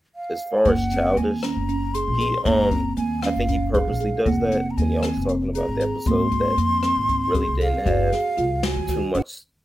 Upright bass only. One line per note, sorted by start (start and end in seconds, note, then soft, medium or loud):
0.66 1.12 F#1 medium
1.17 1.51 D#2 medium
1.56 2.02 F#1 medium
2.08 2.30 A#1 medium
2.46 2.92 F#1 medium
2.97 3.32 D#2 medium
3.36 3.82 F#1 medium
3.88 4.10 A#1 medium
4.26 4.72 F1 medium
4.77 5.12 D#2 medium
5.16 5.62 F1 medium
5.68 5.91 G#1 medium
6.06 6.52 G#1 medium
6.57 6.92 F2 medium
6.97 7.42 G#1 medium
7.48 7.71 C2 medium
7.86 8.09 F#1 medium
8.38 8.72 C2 medium
8.76 8.99 D#2 medium
9.15 9.22 F#1 medium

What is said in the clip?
as far as childish, he um I think he purposely does that when y'all was talking about the episode that really didn't have too much